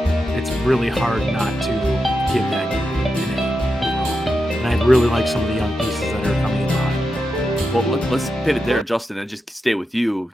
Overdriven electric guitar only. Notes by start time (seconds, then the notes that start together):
Already playing: D#3 A#3
0.07 D#4
0.27 D#3
0.51 A#3
0.72 D#3
0.93 C3
1.15 E3
1.37 E3
1.58 G3
1.81 C4
2.02 E3
2.26 G3
2.48 E3
2.72 C3
2.94 E3
3.14 E3
3.36 G3
3.59 C4
3.81 E3
4.03 G3
4.25 D#3
4.46 D#3
4.70 A#3
4.92 D#3
5.14 A#3
5.35 D#4
5.58 D#3
5.79 A#3
6.02 D#3
6.24 C3
6.47 E3
6.67 E3
6.90 G3
7.12 D4
7.35 E3
7.57 G3
7.79 E3
8.01 C3 E3 G3 C4 E4 C5
8.67 C3 E3 G3 C4 E4 C5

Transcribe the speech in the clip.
it's really hard not to give that group an A overall and I really like some of the young pieces that are coming in behind him. Well, let, us pivot there, Justin, and just stay with you.